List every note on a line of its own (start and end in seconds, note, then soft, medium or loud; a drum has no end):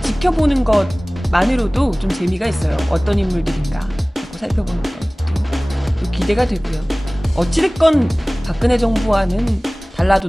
0.00 0.37 D#1 loud
0.00 snare loud
0.04 snare loud
0.04 closed hi-hat loud
0.04 closed hi-hat medium
0.13 tambourine soft
0.21 closed hi-hat medium
0.21 tambourine medium
0.31 snare soft
0.38 0.72 F1 loud
0.38 kick loud
0.38 closed hi-hat medium
0.47 snare medium
0.56 closed hi-hat medium
0.56 tambourine medium
0.73 1.23 F2 loud
0.73 snare loud
0.73 closed hi-hat medium
0.82 snare soft
0.90 kick medium
0.90 closed hi-hat medium
0.90 open hi-hat medium
0.90 tambourine medium
0.99 tambourine soft
1.07 closed hi-hat medium
1.15 snare soft
1.24 1.75 F1 loud
1.24 kick loud
1.24 closed hi-hat medium
1.24 tambourine medium
1.42 snare loud
1.42 closed hi-hat medium
1.50 tambourine soft
1.59 closed hi-hat medium
1.59 tambourine medium
1.76 2.09 D#1 loud
1.76 kick loud
1.76 closed hi-hat medium
1.93 snare soft
1.93 closed hi-hat medium
1.93 tambourine medium
2.10 snare loud
2.10 closed hi-hat medium
2.10 open hi-hat medium
2.19 snare soft
2.27 kick medium
2.27 closed hi-hat medium
2.27 tambourine medium
2.35 closed hi-hat soft
2.35 tambourine soft
2.44 2.60 D#2 loud
2.44 closed hi-hat medium
2.53 snare soft
2.62 3.12 C#2 loud
2.62 kick loud
2.62 closed hi-hat medium
2.62 tambourine medium
2.70 snare medium
2.70 snare soft
2.79 snare loud
2.79 closed hi-hat medium
2.87 tambourine soft
2.96 closed hi-hat medium
2.96 tambourine medium
3.05 snare medium
3.13 3.97 D#1 loud
3.13 kick loud
3.13 closed hi-hat medium
3.13 closed hi-hat loud
3.21 snare medium
3.30 closed hi-hat medium
3.30 tambourine medium
3.47 snare loud
3.47 closed hi-hat medium
3.47 closed hi-hat loud
3.56 snare soft
3.56 closed hi-hat soft
3.64 closed hi-hat medium
3.64 open hi-hat medium
3.64 tambourine medium
3.73 tambourine soft
3.80 closed hi-hat medium
3.90 snare soft
3.99 kick loud
3.99 closed hi-hat medium
3.99 tambourine medium
4.16 snare loud
4.16 closed hi-hat medium
4.24 tambourine soft
4.33 snare soft
4.33 closed hi-hat medium
4.33 tambourine medium
4.42 closed hi-hat medium
4.50 4.83 D#1 loud
4.50 kick loud
4.50 closed hi-hat loud
4.67 snare soft
4.67 closed hi-hat medium
4.67 tambourine medium
4.84 snare loud
4.84 closed hi-hat loud
4.84 open hi-hat medium
4.93 snare soft
5.02 kick medium
5.02 closed hi-hat medium
5.02 tambourine medium
5.10 closed hi-hat soft
5.10 tambourine soft
5.18 5.35 D#2 loud
5.18 closed hi-hat medium
5.18 closed hi-hat loud
5.27 snare soft
5.36 5.86 C#2 loud
5.36 kick loud
5.36 closed hi-hat medium
5.36 tambourine medium
5.44 snare medium
5.44 snare soft
5.52 snare loud
5.52 closed hi-hat medium
5.62 tambourine soft
5.70 snare medium
5.70 closed hi-hat medium
5.70 open hi-hat medium
5.70 tambourine medium
5.74 snare medium
5.74 open hi-hat medium
5.79 snare loud
5.79 open hi-hat medium
5.83 snare medium
5.83 open hi-hat medium
5.87 6.03 A#1 loud
5.87 kick loud
5.87 closed hi-hat loud
5.87 closed hi-hat medium
5.96 snare medium
6.04 6.54 A#1 loud
6.04 closed hi-hat medium
6.04 tambourine medium
6.22 snare loud
6.22 closed hi-hat loud
6.30 snare soft
6.30 closed hi-hat soft
6.39 kick medium
6.39 snare loud
6.39 closed hi-hat medium
6.39 open hi-hat medium
6.39 tambourine medium
6.47 tambourine soft
6.55 6.89 D#1 loud
6.55 closed hi-hat medium
6.55 closed hi-hat loud
6.64 snare loud
6.64 snare soft
6.64 closed hi-hat medium
6.73 closed hi-hat soft
6.73 closed hi-hat medium
6.73 tambourine medium
6.82 closed hi-hat medium
6.89 7.23 G1 loud
6.89 snare loud
6.89 closed hi-hat loud
6.89 open hi-hat medium
6.99 closed hi-hat soft
6.99 tambourine soft
7.06 snare loud
7.06 closed hi-hat medium
7.06 open hi-hat medium
7.06 tambourine medium
7.16 closed hi-hat medium
7.24 7.57 F1 loud
7.24 kick loud
7.24 closed hi-hat medium
7.24 closed hi-hat loud
7.24 crash medium
7.42 snare soft
7.42 closed hi-hat medium
7.42 ride medium
7.42 tambourine medium
7.59 snare loud
7.59 closed hi-hat loud
7.59 open hi-hat medium
7.67 snare soft
7.76 kick medium
7.76 closed hi-hat medium
7.76 ride medium
7.76 tambourine medium
7.84 closed hi-hat soft
7.84 tambourine soft
7.93 8.09 F2 loud
7.93 closed hi-hat medium
7.93 closed hi-hat loud
8.02 snare soft
8.10 8.60 D#1 loud
8.10 kick loud
8.10 closed hi-hat medium
8.10 ride medium
8.10 tambourine medium
8.18 snare medium
8.18 snare soft
8.27 snare loud
8.27 closed hi-hat loud
8.27 closed hi-hat medium
8.36 tambourine soft
8.44 closed hi-hat medium
8.44 ride medium
8.44 tambourine medium
8.52 snare medium
8.62 9.46 F1 loud
8.62 kick loud
8.62 closed hi-hat loud
8.62 closed hi-hat medium
8.71 snare medium
8.78 closed hi-hat medium
8.78 ride medium
8.78 tambourine medium
8.96 snare loud
8.96 closed hi-hat loud
8.96 closed hi-hat medium
9.04 snare soft
9.04 closed hi-hat soft
9.13 closed hi-hat medium
9.13 open hi-hat medium
9.13 ride medium
9.13 tambourine medium
9.22 tambourine soft
9.29 closed hi-hat medium
9.29 closed hi-hat loud
9.38 snare soft
9.47 kick loud
9.47 closed hi-hat medium
9.47 ride medium
9.47 tambourine medium
9.64 snare loud
9.64 closed hi-hat medium
9.73 tambourine soft
9.81 snare soft
9.81 closed hi-hat medium
9.81 ride medium
9.81 tambourine medium
9.91 closed hi-hat medium
9.98 10.20 F1 loud
9.98 kick loud
9.98 closed hi-hat medium
10.15 snare soft
10.15 closed hi-hat medium
10.15 ride medium
10.15 tambourine medium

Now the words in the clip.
지켜보는 것만으로도 좀 재미가 있어요. 어떤 인물들인가 하고 살펴보는 것도 또 기대가 되고요. 어찌됐건 박근혜 정부와는 달라도